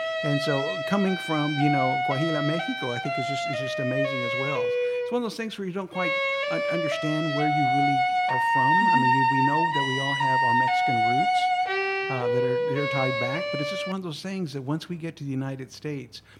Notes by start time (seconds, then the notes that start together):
Already playing: E5
1.09 G5
1.60 F#5
2.11 E5
2.59 G5
3.07 F5
3.54 D#5
4.04 C#5
4.55 B4
5.95 C#5
6.43 D5
6.92 E5
7.39 F#5
8.29 A#5
9.74 B5
10.20 A#5
10.68 F#5
11.68 G4
12.23 B4
12.77 C#5
13.35 D5